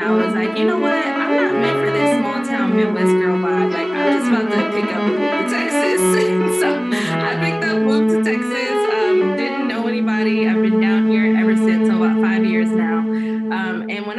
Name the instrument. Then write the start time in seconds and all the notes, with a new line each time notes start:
viola
0.05 A3
0.20 E4
0.32 A3
0.44 E4
0.56 A3
0.68 F#4
0.80 D4
0.92 E4
1.04 C#4
1.16 E4
1.27 D4
1.39 F#4
1.51 C#3
1.64 E4
1.75 C#3
1.88 E4
1.99 D4
2.11 B3
2.22 C#4
2.35 B3
2.47 C#4
2.58 B3
2.70 A3
2.83 G#3
2.96 F#3
3.09 F#4
3.23 F#3
3.35 F#4
3.46 F#3
3.58 G#4
3.71 E4
3.83 F#4
3.95 D4
4.08 C#4
4.21 B3
4.32 A3
4.45 G#3
4.58 E4
4.71 G#3
4.83 E4
4.94 G#3
5.07 F#4
5.19 D4
5.32 E4
5.45 B3
5.58 E4
5.71 D4
5.84 F#4
5.98 F#3
6.13 A4
6.26 F#3
6.40 A4
6.51 F#4
6.63 D4
6.77 B3
6.92 G#3
7.06 E3
7.22 G#4
7.36 E3
7.51 G#4
7.66 A3
8.33 B3
8.51 B4
8.68 G#4
8.85 A4
9.02 F#4
9.21 D4
9.40 C#4
9.61 B3
9.80 A3